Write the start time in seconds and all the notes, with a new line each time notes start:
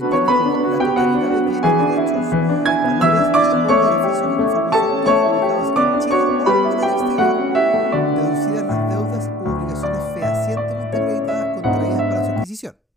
Already playing: F#4
0.12 B3 C#5 C#6
0.28 B3 B4 B5
0.46 D4
0.63 F#4
0.80 B3 G4 G5
0.96 B3 F#4 F#5
1.14 D4
1.31 F#4
1.46 B3
1.63 E3 G#4 G#5
1.80 D4
1.97 E4
2.15 B3
2.32 E3
2.49 D4
2.66 E4 G#5 G#6
2.84 B3
3.01 E3 E5 E6
3.18 D4
3.34 E4 D5 D6
3.52 B3
3.69 A3 C#5 C#6
3.86 E4
4.03 G4
4.21 C#4
4.39 A3
4.56 E4
4.72 G4 A4 A5
4.89 C#4
5.06 A3 C#5 C#6
5.24 E4
5.42 G4
5.59 C#4
5.76 B3 D5 D6
5.94 D4
6.11 F#4 C#5 C#6
6.29 B3
6.46 G3 B4 B5
6.65 E4
6.83 G4 G5
7.00 B3
7.18 A3 F#4 F#5
7.37 C#4
7.55 E4 G4 E5
7.74 A3
7.92 D3 D4 F#4 D5
8.69 A2
9.45 D2
9.83 D5
10.22 A2 E5
10.57 D5
10.93 A3 C#4 E4 C#5
11.28 E5
11.64 G#2 B3 D4 E4 F#5
11.99 E5
12.36 A2